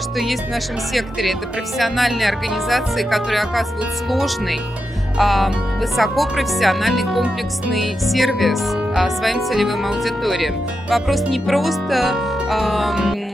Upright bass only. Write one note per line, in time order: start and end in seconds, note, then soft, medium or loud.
0.00 0.35 A#1 medium
0.38 1.28 F1 medium
1.33 1.87 F2 medium
1.91 2.80 A#1 medium
2.86 3.39 A#2 medium
3.43 4.33 D#2 medium
4.39 4.92 A#1 medium
4.96 5.85 F#1 medium
5.91 6.44 C#2 medium
6.48 7.38 F#2 medium
7.43 7.97 F#2 medium
8.01 8.90 G#2 medium
8.96 9.49 D#2 medium
9.54 10.43 A#1 medium
10.49 11.02 F2 medium
11.06 11.96 F#2 medium
12.02 12.55 C#2 medium
12.58 13.14 C#2 medium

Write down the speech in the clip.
что есть в нашем секторе. Это профессиональные организации, которые оказывают сложный высокопрофессиональный комплексный сервис своим целевым аудиториям. Вопрос не просто